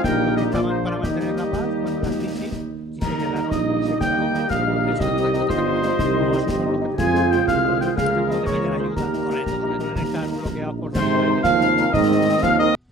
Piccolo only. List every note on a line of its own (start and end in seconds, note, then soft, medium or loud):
3.01 3.51 A#5 medium
3.50 3.99 D#6 medium
4.00 4.51 G6 medium
4.50 5.00 F6 medium
5.00 5.46 D#6 medium
5.49 6.77 C6 medium
6.98 7.29 G#6 medium
7.31 7.46 G6 medium
7.47 7.82 F6 medium
7.81 7.96 G6 medium
7.96 8.32 F6 medium
8.30 8.48 D#6 medium
8.47 8.79 C#6 medium
8.79 8.85 C6 medium
8.96 10.74 A#5 medium
10.95 11.41 C6 loud
11.44 11.95 F6 loud
11.94 12.44 D#6 medium
12.43 12.58 F6 loud
12.59 12.75 D#6 loud